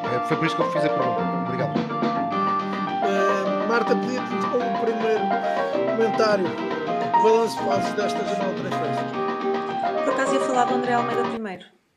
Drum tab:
RD |x-xxx-xx--------|x-xxx-xxx-xxx-xx|x-xxx-xxx-xxx-xx|x-xxx-xxx-xxx-xx|
SD |r-r-r--r----o-o-|-r-r-r-r-r-r-r-r|-r-r-r-r-r-r-r-r|-r-r-r-r-r-r-r-r|
T1 |--------oo------|----------------|----------------|----------------|
T2 |-----------o----|----------------|----------------|----------------|
FT |---------------o|----------------|----------------|----------------|
BD |o--oo--oo---o---|o--oo--oo--oo--o|o--oo--oo--oo--o|o--oo--oo--oo--o|

RD |x-xxx-xxx-xxx-xx|
SD |-r-r-r-r-r-r-r-r|
T1 |----------------|
T2 |----------------|
FT |----------------|
BD |o--oo--oo--oo--o|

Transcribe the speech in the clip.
É, foi por isso que eu fiz a pergunta. Obrigado, Rui. Uh, Marta, pedia-te então o primeiro comentário, uh, o que balanço fazes desta janela de transferências? Por acaso ia falar do André Almeida primeiro.